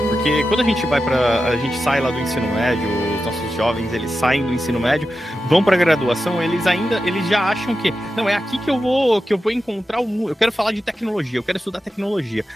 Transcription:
0, 0, Header, 1, 5, 480
1, 0, Start_track
1, 0, Key_signature, 3, "major"
1, 0, Tempo, 981997
1, 800, Time_signature, 3, 2, 24, 8
1, 800, Tempo, 1086957
1, 1280, Tempo, 1176471
1, 1760, Tempo, 1282051
1, 4171, End_track
2, 0, Start_track
2, 0, Title_t, "Violin"
2, 0, Program_c, 0, 40
2, 0, Note_on_c, 0, 83, 79
2, 313, Note_on_c, 0, 80, 74
2, 320, Note_off_c, 0, 83, 0
2, 446, Note_on_c, 0, 81, 62
2, 453, Note_off_c, 0, 80, 0
2, 560, Note_on_c, 0, 80, 72
2, 567, Note_off_c, 0, 81, 0
2, 801, Note_on_c, 0, 78, 61
2, 807, Note_off_c, 0, 80, 0
2, 1047, Note_on_c, 0, 76, 59
2, 1054, Note_off_c, 0, 78, 0
2, 1285, Note_off_c, 0, 76, 0
2, 1294, Note_on_c, 0, 74, 65
2, 1524, Note_on_c, 0, 73, 53
2, 1530, Note_off_c, 0, 74, 0
2, 1773, Note_on_c, 0, 71, 51
2, 1779, Note_off_c, 0, 73, 0
2, 2250, Note_off_c, 0, 71, 0
2, 2252, Note_on_c, 0, 69, 51
2, 3573, Note_off_c, 0, 69, 0
2, 4171, End_track
3, 0, Start_track
3, 0, Title_t, "Violin"
3, 0, Program_c, 1, 40
3, 0, Note_on_c, 1, 71, 61
3, 307, Note_off_c, 1, 71, 0
3, 311, Note_on_c, 1, 71, 50
3, 807, Note_on_c, 1, 69, 50
3, 813, Note_off_c, 1, 71, 0
3, 1763, Note_on_c, 1, 68, 38
3, 1769, Note_off_c, 1, 69, 0
3, 2140, Note_off_c, 1, 68, 0
3, 2247, Note_on_c, 1, 64, 41
3, 3567, Note_off_c, 1, 64, 0
3, 4171, End_track
4, 0, Start_track
4, 0, Title_t, "Viola"
4, 0, Program_c, 2, 41
4, 0, Note_on_c, 2, 56, 53
4, 72, Note_on_c, 2, 57, 52
4, 80, Note_off_c, 2, 56, 0
4, 306, Note_on_c, 2, 59, 50
4, 313, Note_off_c, 2, 57, 0
4, 1757, Note_off_c, 2, 59, 0
4, 1764, Note_on_c, 2, 59, 37
4, 2133, Note_off_c, 2, 59, 0
4, 2250, Note_on_c, 2, 61, 45
4, 3571, Note_off_c, 2, 61, 0
4, 4171, End_track
5, 0, Start_track
5, 0, Title_t, "Cello"
5, 0, Program_c, 3, 42
5, 0, Note_on_c, 3, 38, 54
5, 292, Note_off_c, 3, 38, 0
5, 312, Note_on_c, 3, 39, 51
5, 791, Note_off_c, 3, 39, 0
5, 798, Note_on_c, 3, 40, 46
5, 2122, Note_off_c, 3, 40, 0
5, 2249, Note_on_c, 3, 45, 44
5, 3570, Note_off_c, 3, 45, 0
5, 4171, End_track
0, 0, End_of_file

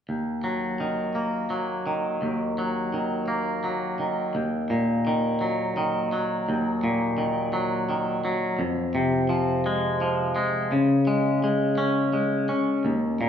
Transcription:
0, 0, Header, 1, 2, 480
1, 0, Start_track
1, 0, Tempo, 709220
1, 61, Time_signature, 6, 3, 24, 8
1, 8993, End_track
2, 0, Start_track
2, 0, Title_t, "Clean electric guitar"
2, 0, Program_c, 0, 27
2, 60, Note_on_c, 0, 39, 36
2, 297, Note_on_c, 0, 54, 41
2, 543, Note_on_c, 0, 51, 40
2, 779, Note_on_c, 0, 58, 37
2, 1013, Note_off_c, 0, 54, 0
2, 1016, Note_on_c, 0, 54, 36
2, 1255, Note_off_c, 0, 51, 0
2, 1263, Note_on_c, 0, 51, 43
2, 1501, Note_off_c, 0, 39, 0
2, 1503, Note_on_c, 0, 39, 43
2, 1740, Note_off_c, 0, 54, 0
2, 1748, Note_on_c, 0, 54, 44
2, 1979, Note_off_c, 0, 51, 0
2, 1984, Note_off_c, 0, 58, 0
2, 1987, Note_on_c, 0, 51, 36
2, 2219, Note_on_c, 0, 58, 42
2, 2454, Note_off_c, 0, 54, 0
2, 2462, Note_on_c, 0, 54, 36
2, 2695, Note_off_c, 0, 51, 0
2, 2703, Note_on_c, 0, 51, 38
2, 2706, Note_off_c, 0, 39, 0
2, 2943, Note_off_c, 0, 58, 0
2, 2944, Note_off_c, 0, 54, 0
2, 2944, Note_on_c, 0, 39, 44
2, 2945, Note_off_c, 0, 51, 0
2, 3182, Note_on_c, 0, 46, 47
2, 3430, Note_on_c, 0, 51, 43
2, 3663, Note_on_c, 0, 54, 42
2, 3898, Note_off_c, 0, 51, 0
2, 3906, Note_on_c, 0, 51, 45
2, 4137, Note_off_c, 0, 54, 0
2, 4145, Note_on_c, 0, 54, 41
2, 4146, Note_off_c, 0, 39, 0
2, 4385, Note_off_c, 0, 46, 0
2, 4390, Note_on_c, 0, 39, 47
2, 4627, Note_on_c, 0, 46, 48
2, 4851, Note_off_c, 0, 51, 0
2, 4859, Note_on_c, 0, 51, 44
2, 5089, Note_off_c, 0, 54, 0
2, 5097, Note_on_c, 0, 54, 44
2, 5336, Note_off_c, 0, 51, 0
2, 5344, Note_on_c, 0, 51, 45
2, 5574, Note_off_c, 0, 54, 0
2, 5582, Note_on_c, 0, 54, 45
2, 5587, Note_off_c, 0, 39, 0
2, 5812, Note_on_c, 0, 41, 51
2, 5823, Note_off_c, 0, 54, 0
2, 5824, Note_off_c, 0, 51, 0
2, 5825, Note_off_c, 0, 46, 0
2, 6056, Note_on_c, 0, 48, 51
2, 6290, Note_on_c, 0, 53, 41
2, 6538, Note_on_c, 0, 56, 48
2, 6769, Note_off_c, 0, 53, 0
2, 6777, Note_on_c, 0, 53, 45
2, 7002, Note_off_c, 0, 56, 0
2, 7010, Note_on_c, 0, 56, 48
2, 7016, Note_off_c, 0, 41, 0
2, 7252, Note_off_c, 0, 48, 0
2, 7255, Note_on_c, 0, 49, 52
2, 7256, Note_off_c, 0, 56, 0
2, 7259, Note_off_c, 0, 53, 0
2, 7494, Note_on_c, 0, 56, 51
2, 7732, Note_off_c, 0, 56, 0
2, 7740, Note_on_c, 0, 56, 43
2, 7971, Note_on_c, 0, 61, 44
2, 8204, Note_off_c, 0, 56, 0
2, 8212, Note_on_c, 0, 56, 42
2, 8445, Note_off_c, 0, 61, 0
2, 8453, Note_on_c, 0, 61, 43
2, 8455, Note_off_c, 0, 49, 0
2, 8695, Note_off_c, 0, 56, 0
2, 8695, Note_off_c, 0, 61, 0
2, 8695, Note_on_c, 0, 39, 53
2, 8939, Note_on_c, 0, 46, 51
2, 8993, Note_off_c, 0, 39, 0
2, 8993, Note_off_c, 0, 46, 0
2, 8993, End_track
0, 0, End_of_file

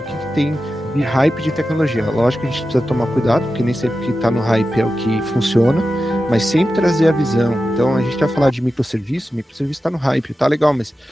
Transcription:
0, 0, Header, 1, 3, 480
1, 0, Start_track
1, 0, Tempo, 940439
1, 36, Time_signature, 3, 2, 24, 8
1, 1956, Tempo, 916031
1, 3396, Tempo, 892857
1, 4430, End_track
2, 0, Start_track
2, 0, Title_t, "Flute"
2, 0, Program_c, 0, 73
2, 38, Note_on_c, 0, 71, 60
2, 281, Note_on_c, 0, 69, 57
2, 288, Note_off_c, 0, 71, 0
2, 519, Note_on_c, 0, 72, 66
2, 527, Note_off_c, 0, 69, 0
2, 1006, Note_on_c, 0, 71, 70
2, 1014, Note_off_c, 0, 72, 0
2, 1469, Note_off_c, 0, 71, 0
2, 1472, Note_on_c, 0, 69, 64
2, 1807, Note_off_c, 0, 69, 0
2, 1947, Note_on_c, 0, 71, 68
2, 2194, Note_on_c, 0, 69, 61
2, 2202, Note_off_c, 0, 71, 0
2, 2430, Note_on_c, 0, 67, 72
2, 2438, Note_off_c, 0, 69, 0
2, 2907, Note_on_c, 0, 71, 69
2, 2915, Note_off_c, 0, 67, 0
2, 3393, Note_on_c, 0, 69, 70
2, 3401, Note_off_c, 0, 71, 0
2, 3637, Note_on_c, 0, 67, 64
2, 3645, Note_off_c, 0, 69, 0
2, 3865, Note_off_c, 0, 67, 0
2, 3868, Note_on_c, 0, 69, 74
2, 4111, Note_on_c, 0, 71, 70
2, 4119, Note_off_c, 0, 69, 0
2, 4348, Note_on_c, 0, 72, 75
2, 4356, Note_off_c, 0, 71, 0
2, 4430, Note_off_c, 0, 72, 0
2, 4430, End_track
3, 0, Start_track
3, 0, Title_t, "Harp"
3, 0, Program_c, 1, 46
3, 0, Note_on_c, 1, 33, 55
3, 0, Note_on_c, 1, 60, 47
3, 0, Note_on_c, 1, 66, 46
3, 0, Note_on_c, 1, 78, 77
3, 29, Note_on_c, 1, 79, 81
3, 38, Note_on_c, 1, 31, 59
3, 52, Note_off_c, 1, 78, 0
3, 55, Note_off_c, 1, 33, 0
3, 58, Note_off_c, 1, 66, 0
3, 279, Note_off_c, 1, 60, 0
3, 285, Note_on_c, 1, 60, 45
3, 514, Note_on_c, 1, 76, 85
3, 526, Note_on_c, 1, 65, 49
3, 761, Note_on_c, 1, 74, 64
3, 765, Note_off_c, 1, 60, 0
3, 772, Note_on_c, 1, 60, 44
3, 929, Note_off_c, 1, 76, 0
3, 998, Note_on_c, 1, 78, 84
3, 1010, Note_on_c, 1, 38, 60
3, 1021, Note_off_c, 1, 79, 0
3, 1026, Note_off_c, 1, 31, 0
3, 1027, Note_off_c, 1, 65, 0
3, 1028, Note_off_c, 1, 60, 0
3, 1246, Note_on_c, 1, 76, 85
3, 1252, Note_on_c, 1, 64, 46
3, 1255, Note_on_c, 1, 71, 50
3, 1466, Note_off_c, 1, 74, 0
3, 1472, Note_on_c, 1, 74, 78
3, 1481, Note_on_c, 1, 33, 63
3, 1495, Note_off_c, 1, 78, 0
3, 1501, Note_off_c, 1, 38, 0
3, 1701, Note_off_c, 1, 76, 0
3, 1707, Note_on_c, 1, 76, 81
3, 1718, Note_on_c, 1, 55, 48
3, 1881, Note_off_c, 1, 74, 0
3, 1952, Note_off_c, 1, 64, 0
3, 1952, Note_on_c, 1, 78, 82
3, 1959, Note_on_c, 1, 64, 54
3, 2194, Note_off_c, 1, 55, 0
3, 2200, Note_on_c, 1, 55, 50
3, 2419, Note_on_c, 1, 79, 91
3, 2421, Note_off_c, 1, 64, 0
3, 2428, Note_on_c, 1, 64, 53
3, 2658, Note_off_c, 1, 79, 0
3, 2665, Note_on_c, 1, 79, 92
3, 2670, Note_off_c, 1, 55, 0
3, 2677, Note_on_c, 1, 55, 52
3, 2766, Note_off_c, 1, 78, 0
3, 2905, Note_on_c, 1, 78, 90
3, 2918, Note_on_c, 1, 40, 67
3, 2934, Note_off_c, 1, 33, 0
3, 3138, Note_off_c, 1, 79, 0
3, 3144, Note_on_c, 1, 79, 96
3, 3148, Note_off_c, 1, 55, 0
3, 3155, Note_on_c, 1, 55, 52
3, 3279, Note_off_c, 1, 71, 0
3, 3391, Note_on_c, 1, 81, 91
3, 3392, Note_off_c, 1, 64, 0
3, 3398, Note_on_c, 1, 64, 55
3, 3625, Note_off_c, 1, 55, 0
3, 3631, Note_on_c, 1, 55, 51
3, 3754, Note_off_c, 1, 76, 0
3, 3866, Note_off_c, 1, 64, 0
3, 3872, Note_on_c, 1, 64, 58
3, 4118, Note_off_c, 1, 55, 0
3, 4124, Note_on_c, 1, 55, 55
3, 4343, Note_off_c, 1, 79, 0
3, 4349, Note_on_c, 1, 79, 96
3, 4360, Note_on_c, 1, 36, 65
3, 4370, Note_off_c, 1, 78, 0
3, 4372, Note_off_c, 1, 81, 0
3, 4373, Note_off_c, 1, 64, 0
3, 4376, Note_off_c, 1, 40, 0
3, 4430, Note_off_c, 1, 36, 0
3, 4430, Note_off_c, 1, 55, 0
3, 4430, Note_off_c, 1, 79, 0
3, 4430, End_track
0, 0, End_of_file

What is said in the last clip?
O que, que tem de hype de tecnologia? Lógico que a gente precisa tomar cuidado, porque nem sempre que está no hype é o que funciona, mas sempre trazer a visão. Então a gente vai falar de microserviço, microserviço está no hype, tá legal, mas